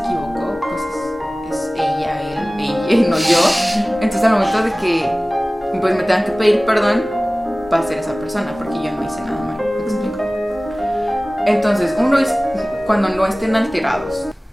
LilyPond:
\new Staff \with { instrumentName = "Grand piano" } { \time 4/4 \key aes \major \tempo 4 = 101 << { g''4 c'''4 bes''4 g''4 | aes''4. g''8 f''4 f''8 g''8 | aes''8 f''8 g''8 f''8 ees''4 des''8 c''8 | f''4 ees''2~ ees''8 r8 |
c''4 ees''4 f''8 g''8 f''16 des''16 ees''8 | ees''8 f''16 des''16 ees''2. | } \\ { bes,8 <des' ees' bes'>8 <des' ees' bes'>8 <des' ees' bes'>8 ees8 <des' ees' bes'>8 <des' ees' bes'>8 <des' ees' bes'>8 | aes,8 <c' ees' c''>8 <c' ees' c''>8 <c' ees' c''>8 ees,8 <c' ees' c''>8 <c' ees' c''>8 <c' ees' c''>8 | f,8 <des' f' aes'>8 <des' f' aes'>8 <des' f' aes'>8 des,8 <c' f' aes'>8 <c' f' aes'>8 <c' f' aes'>8 | ees,8 <c' ees' aes'>8 <c' ees' aes'>8 <c' ees' aes'>8 ees,8 <bes ees' g'>8 <bes ees' g'>8 <bes ees' g'>8 |
aes16 aes'16 c'16 ees'16 aes16 aes'16 c'16 ees'16 aes16 aes'16 c'16 ees'16 aes16 aes'16 c'16 ees'16 | g16 bes'16 des'16 ees'16 g16 bes'16 des'16 ees'16 g16 bes'16 des'16 ees'16 g16 bes'16 des'16 ees'16 | } >> }